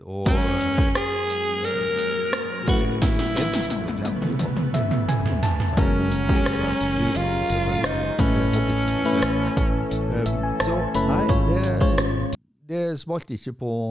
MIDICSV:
0, 0, Header, 1, 7, 480
1, 0, Start_track
1, 0, Tempo, 689655
1, 180, Time_signature, 4, 2, 24, 8
1, 8596, End_track
2, 0, Start_track
2, 0, Title_t, "Alto saxophone"
2, 0, Program_c, 0, 65
2, 196, Note_on_c, 0, 61, 80
2, 640, Note_off_c, 0, 61, 0
2, 674, Note_on_c, 0, 68, 85
2, 1149, Note_on_c, 0, 70, 98
2, 1160, Note_off_c, 0, 68, 0
2, 1865, Note_off_c, 0, 70, 0
2, 1869, Note_on_c, 0, 66, 81
2, 1975, Note_off_c, 0, 66, 0
2, 2107, Note_on_c, 0, 64, 81
2, 2796, Note_off_c, 0, 64, 0
2, 4027, Note_on_c, 0, 61, 93
2, 4985, Note_on_c, 0, 65, 98
2, 4995, Note_off_c, 0, 61, 0
2, 5467, Note_on_c, 0, 63, 83
2, 5478, Note_off_c, 0, 65, 0
2, 5706, Note_on_c, 0, 61, 86
2, 5716, Note_off_c, 0, 63, 0
2, 7143, Note_off_c, 0, 61, 0
2, 8596, End_track
3, 0, Start_track
3, 0, Title_t, "FM electric piano"
3, 0, Program_c, 1, 5
3, 175, Note_on_c, 1, 56, 52
3, 181, Note_on_c, 1, 61, 52
3, 185, Note_on_c, 1, 42, 53
3, 187, Note_on_c, 1, 66, 49
3, 192, Note_on_c, 1, 70, 58
3, 300, Control_c, 1, 64, 127
3, 1830, Note_off_c, 1, 56, 0
3, 1833, Note_off_c, 1, 61, 0
3, 1835, Note_off_c, 1, 42, 0
3, 1836, Note_off_c, 1, 66, 0
3, 1838, Note_off_c, 1, 70, 0
3, 1853, Note_on_c, 1, 57, 54
3, 1859, Note_on_c, 1, 61, 53
3, 1862, Note_on_c, 1, 45, 55
3, 1863, Note_on_c, 1, 33, 56
3, 1866, Note_on_c, 1, 64, 52
3, 1869, Control_c, 1, 64, 0
3, 1870, Note_on_c, 1, 71, 61
3, 1975, Control_c, 1, 64, 127
3, 3299, Note_on_c, 1, 76, 60
3, 3523, Note_off_c, 1, 76, 0
3, 3539, Note_on_c, 1, 80, 64
3, 3749, Note_off_c, 1, 57, 0
3, 3752, Note_off_c, 1, 61, 0
3, 3753, Note_off_c, 1, 45, 0
3, 3754, Note_off_c, 1, 33, 0
3, 3755, Note_off_c, 1, 64, 0
3, 3757, Note_off_c, 1, 71, 0
3, 3763, Note_off_c, 1, 80, 0
3, 3779, Note_on_c, 1, 81, 62
3, 4003, Note_off_c, 1, 81, 0
3, 4014, Note_on_c, 1, 56, 64
3, 4018, Note_on_c, 1, 61, 58
3, 4021, Note_on_c, 1, 66, 56
3, 4022, Note_on_c, 1, 70, 69
3, 4029, Control_c, 1, 64, 0
3, 4154, Control_c, 1, 64, 127
3, 4278, Note_off_c, 1, 56, 0
3, 4280, Note_off_c, 1, 61, 0
3, 4281, Note_off_c, 1, 66, 0
3, 4282, Note_off_c, 1, 70, 0
3, 4375, Note_on_c, 1, 56, 66
3, 4379, Note_on_c, 1, 61, 55
3, 4382, Note_on_c, 1, 66, 59
3, 4384, Note_on_c, 1, 67, 56
3, 4428, Note_off_c, 1, 67, 0
3, 4429, Note_on_c, 1, 68, 69
3, 5073, Note_off_c, 1, 56, 0
3, 5076, Note_off_c, 1, 61, 0
3, 5077, Note_off_c, 1, 66, 0
3, 5101, Note_off_c, 1, 68, 0
3, 5696, Note_on_c, 1, 57, 71
3, 5698, Note_on_c, 1, 61, 64
3, 5699, Note_on_c, 1, 45, 54
3, 5701, Note_on_c, 1, 64, 65
3, 5703, Note_on_c, 1, 71, 76
3, 5710, Control_c, 1, 64, 0
3, 5825, Control_c, 1, 64, 127
3, 6178, Note_off_c, 1, 57, 0
3, 6179, Note_off_c, 1, 61, 0
3, 6180, Note_off_c, 1, 64, 0
3, 6182, Note_off_c, 1, 71, 0
3, 6297, Note_on_c, 1, 57, 81
3, 6299, Note_on_c, 1, 61, 72
3, 6302, Note_on_c, 1, 64, 70
3, 6305, Note_on_c, 1, 71, 83
3, 6392, Note_off_c, 1, 45, 0
3, 6995, Note_off_c, 1, 57, 0
3, 6996, Note_off_c, 1, 61, 0
3, 6997, Note_off_c, 1, 64, 0
3, 6998, Note_off_c, 1, 71, 0
3, 7141, Note_on_c, 1, 76, 61
3, 7252, Note_off_c, 1, 76, 0
3, 7262, Note_on_c, 1, 80, 62
3, 7373, Note_off_c, 1, 80, 0
3, 7381, Note_on_c, 1, 81, 66
3, 7604, Note_off_c, 1, 81, 0
3, 7616, Note_on_c, 1, 57, 79
3, 7620, Note_on_c, 1, 61, 73
3, 7621, Note_on_c, 1, 83, 63
3, 7622, Note_on_c, 1, 64, 72
3, 7626, Note_on_c, 1, 71, 86
3, 7792, Note_off_c, 1, 57, 0
3, 7794, Note_off_c, 1, 61, 0
3, 7795, Note_off_c, 1, 64, 0
3, 7797, Note_off_c, 1, 71, 0
3, 7844, Note_off_c, 1, 83, 0
3, 7854, Note_on_c, 1, 56, 79
3, 7857, Note_on_c, 1, 61, 73
3, 7859, Note_on_c, 1, 44, 70
3, 7860, Note_on_c, 1, 65, 70
3, 7862, Note_on_c, 1, 73, 87
3, 7869, Control_c, 1, 64, 0
3, 7998, Control_c, 1, 64, 127
3, 8118, Note_off_c, 1, 56, 0
3, 8120, Note_off_c, 1, 61, 0
3, 8121, Note_off_c, 1, 65, 0
3, 8122, Note_off_c, 1, 73, 0
3, 8215, Note_on_c, 1, 56, 83
3, 8218, Note_on_c, 1, 61, 74
3, 8221, Note_on_c, 1, 65, 74
3, 8222, Note_on_c, 1, 73, 85
3, 8552, Note_off_c, 1, 44, 0
3, 8596, Note_off_c, 1, 56, 0
3, 8596, Note_off_c, 1, 61, 0
3, 8596, Note_off_c, 1, 65, 0
3, 8596, Note_off_c, 1, 73, 0
3, 8596, End_track
4, 0, Start_track
4, 0, Title_t, "Analog polysynth"
4, 0, Program_c, 2, 90
4, 4018, Note_on_c, 2, 54, 70
4, 4018, Note_on_c, 2, 61, 73
4, 4018, Note_on_c, 2, 70, 80
4, 5671, Note_off_c, 2, 54, 0
4, 5671, Note_off_c, 2, 61, 0
4, 5671, Note_off_c, 2, 70, 0
4, 5700, Note_on_c, 2, 52, 73
4, 5700, Note_on_c, 2, 61, 73
4, 5700, Note_on_c, 2, 69, 86
4, 7832, Note_off_c, 2, 52, 0
4, 7832, Note_off_c, 2, 61, 0
4, 7832, Note_off_c, 2, 69, 0
4, 8596, End_track
5, 0, Start_track
5, 0, Title_t, "Ambient pad"
5, 0, Program_c, 3, 92
5, 183, Note_on_c, 3, 56, 70
5, 184, Note_on_c, 3, 54, 74
5, 184, Note_on_c, 3, 58, 82
5, 1845, Note_off_c, 3, 54, 0
5, 1845, Note_off_c, 3, 56, 0
5, 1845, Note_off_c, 3, 58, 0
5, 1860, Note_on_c, 3, 49, 73
5, 1860, Note_on_c, 3, 57, 65
5, 1860, Note_on_c, 3, 59, 83
5, 3999, Note_off_c, 3, 49, 0
5, 3999, Note_off_c, 3, 57, 0
5, 3999, Note_off_c, 3, 59, 0
5, 8596, End_track
6, 0, Start_track
6, 0, Title_t, "Fretless electric bass"
6, 0, Program_c, 4, 35
6, 4019, Note_on_c, 4, 30, 93
6, 4365, Note_off_c, 4, 30, 0
6, 4497, Note_on_c, 4, 30, 90
6, 4671, Note_off_c, 4, 30, 0
6, 4738, Note_on_c, 4, 30, 77
6, 4912, Note_off_c, 4, 30, 0
6, 4978, Note_on_c, 4, 30, 80
6, 5151, Note_off_c, 4, 30, 0
6, 5218, Note_on_c, 4, 30, 90
6, 5391, Note_off_c, 4, 30, 0
6, 5457, Note_on_c, 4, 30, 82
6, 5631, Note_off_c, 4, 30, 0
6, 5699, Note_on_c, 4, 33, 79
6, 6218, Note_off_c, 4, 33, 0
6, 6418, Note_on_c, 4, 33, 92
6, 6592, Note_off_c, 4, 33, 0
6, 6661, Note_on_c, 4, 33, 89
6, 6834, Note_off_c, 4, 33, 0
6, 6899, Note_on_c, 4, 33, 90
6, 7072, Note_off_c, 4, 33, 0
6, 7137, Note_on_c, 4, 33, 89
6, 7311, Note_off_c, 4, 33, 0
6, 7377, Note_on_c, 4, 33, 86
6, 7551, Note_off_c, 4, 33, 0
6, 7617, Note_on_c, 4, 30, 81
6, 7791, Note_off_c, 4, 30, 0
6, 7859, Note_on_c, 4, 32, 93
6, 8205, Note_off_c, 4, 32, 0
6, 8337, Note_on_c, 4, 32, 101
6, 8511, Note_off_c, 4, 32, 0
6, 8596, End_track
7, 0, Start_track
7, 0, Title_t, "Drums"
7, 182, Note_on_c, 9, 36, 94
7, 183, Note_on_c, 9, 42, 77
7, 252, Note_off_c, 9, 36, 0
7, 252, Note_off_c, 9, 42, 0
7, 423, Note_on_c, 9, 42, 55
7, 493, Note_off_c, 9, 42, 0
7, 544, Note_on_c, 9, 36, 76
7, 613, Note_off_c, 9, 36, 0
7, 661, Note_on_c, 9, 42, 79
7, 664, Note_on_c, 9, 37, 90
7, 730, Note_off_c, 9, 42, 0
7, 734, Note_off_c, 9, 37, 0
7, 903, Note_on_c, 9, 42, 60
7, 973, Note_off_c, 9, 42, 0
7, 1142, Note_on_c, 9, 42, 76
7, 1211, Note_off_c, 9, 42, 0
7, 1384, Note_on_c, 9, 42, 60
7, 1454, Note_off_c, 9, 42, 0
7, 1622, Note_on_c, 9, 37, 97
7, 1623, Note_on_c, 9, 42, 80
7, 1691, Note_off_c, 9, 37, 0
7, 1692, Note_off_c, 9, 42, 0
7, 1862, Note_on_c, 9, 42, 64
7, 1863, Note_on_c, 9, 36, 78
7, 1932, Note_off_c, 9, 42, 0
7, 1933, Note_off_c, 9, 36, 0
7, 2100, Note_on_c, 9, 38, 47
7, 2101, Note_on_c, 9, 36, 90
7, 2101, Note_on_c, 9, 42, 79
7, 2170, Note_off_c, 9, 36, 0
7, 2170, Note_off_c, 9, 38, 0
7, 2170, Note_off_c, 9, 42, 0
7, 2221, Note_on_c, 9, 38, 41
7, 2291, Note_off_c, 9, 38, 0
7, 2340, Note_on_c, 9, 38, 54
7, 2340, Note_on_c, 9, 42, 57
7, 2410, Note_off_c, 9, 38, 0
7, 2410, Note_off_c, 9, 42, 0
7, 2461, Note_on_c, 9, 38, 43
7, 2531, Note_off_c, 9, 38, 0
7, 2577, Note_on_c, 9, 42, 77
7, 2579, Note_on_c, 9, 48, 56
7, 2647, Note_off_c, 9, 42, 0
7, 2649, Note_off_c, 9, 48, 0
7, 2700, Note_on_c, 9, 48, 47
7, 2770, Note_off_c, 9, 48, 0
7, 2819, Note_on_c, 9, 48, 62
7, 2820, Note_on_c, 9, 42, 65
7, 2889, Note_off_c, 9, 42, 0
7, 2889, Note_off_c, 9, 48, 0
7, 2938, Note_on_c, 9, 47, 53
7, 3007, Note_off_c, 9, 47, 0
7, 3057, Note_on_c, 9, 42, 79
7, 3058, Note_on_c, 9, 47, 66
7, 3126, Note_off_c, 9, 42, 0
7, 3128, Note_off_c, 9, 47, 0
7, 3178, Note_on_c, 9, 47, 57
7, 3247, Note_off_c, 9, 47, 0
7, 3299, Note_on_c, 9, 45, 71
7, 3300, Note_on_c, 9, 42, 62
7, 3369, Note_off_c, 9, 45, 0
7, 3370, Note_off_c, 9, 42, 0
7, 3418, Note_on_c, 9, 45, 60
7, 3488, Note_off_c, 9, 45, 0
7, 3539, Note_on_c, 9, 42, 86
7, 3539, Note_on_c, 9, 45, 80
7, 3609, Note_off_c, 9, 42, 0
7, 3609, Note_off_c, 9, 45, 0
7, 3658, Note_on_c, 9, 43, 66
7, 3728, Note_off_c, 9, 43, 0
7, 3778, Note_on_c, 9, 42, 67
7, 3778, Note_on_c, 9, 43, 79
7, 3847, Note_off_c, 9, 43, 0
7, 3848, Note_off_c, 9, 42, 0
7, 3897, Note_on_c, 9, 43, 71
7, 3967, Note_off_c, 9, 43, 0
7, 4018, Note_on_c, 9, 36, 89
7, 4018, Note_on_c, 9, 42, 75
7, 4087, Note_off_c, 9, 42, 0
7, 4088, Note_off_c, 9, 36, 0
7, 4257, Note_on_c, 9, 42, 60
7, 4327, Note_off_c, 9, 42, 0
7, 4379, Note_on_c, 9, 36, 78
7, 4449, Note_off_c, 9, 36, 0
7, 4495, Note_on_c, 9, 42, 84
7, 4498, Note_on_c, 9, 37, 92
7, 4564, Note_off_c, 9, 42, 0
7, 4568, Note_off_c, 9, 37, 0
7, 4738, Note_on_c, 9, 42, 65
7, 4807, Note_off_c, 9, 42, 0
7, 4975, Note_on_c, 9, 42, 83
7, 5044, Note_off_c, 9, 42, 0
7, 5217, Note_on_c, 9, 42, 65
7, 5287, Note_off_c, 9, 42, 0
7, 5457, Note_on_c, 9, 37, 101
7, 5458, Note_on_c, 9, 42, 92
7, 5527, Note_off_c, 9, 37, 0
7, 5528, Note_off_c, 9, 42, 0
7, 5699, Note_on_c, 9, 36, 91
7, 5701, Note_on_c, 9, 42, 69
7, 5769, Note_off_c, 9, 36, 0
7, 5770, Note_off_c, 9, 42, 0
7, 5940, Note_on_c, 9, 42, 78
7, 6009, Note_off_c, 9, 42, 0
7, 6179, Note_on_c, 9, 42, 61
7, 6249, Note_off_c, 9, 42, 0
7, 6418, Note_on_c, 9, 42, 83
7, 6421, Note_on_c, 9, 37, 95
7, 6487, Note_off_c, 9, 42, 0
7, 6490, Note_off_c, 9, 37, 0
7, 6661, Note_on_c, 9, 36, 80
7, 6662, Note_on_c, 9, 42, 64
7, 6730, Note_off_c, 9, 36, 0
7, 6731, Note_off_c, 9, 42, 0
7, 6899, Note_on_c, 9, 42, 81
7, 6968, Note_off_c, 9, 42, 0
7, 7140, Note_on_c, 9, 42, 67
7, 7210, Note_off_c, 9, 42, 0
7, 7378, Note_on_c, 9, 37, 100
7, 7379, Note_on_c, 9, 42, 86
7, 7448, Note_off_c, 9, 37, 0
7, 7449, Note_off_c, 9, 42, 0
7, 7618, Note_on_c, 9, 42, 69
7, 7688, Note_off_c, 9, 42, 0
7, 7858, Note_on_c, 9, 42, 78
7, 7859, Note_on_c, 9, 36, 91
7, 7928, Note_off_c, 9, 36, 0
7, 7928, Note_off_c, 9, 42, 0
7, 8099, Note_on_c, 9, 42, 63
7, 8168, Note_off_c, 9, 42, 0
7, 8220, Note_on_c, 9, 36, 84
7, 8289, Note_off_c, 9, 36, 0
7, 8336, Note_on_c, 9, 42, 81
7, 8339, Note_on_c, 9, 37, 94
7, 8406, Note_off_c, 9, 42, 0
7, 8409, Note_off_c, 9, 37, 0
7, 8596, End_track
0, 0, End_of_file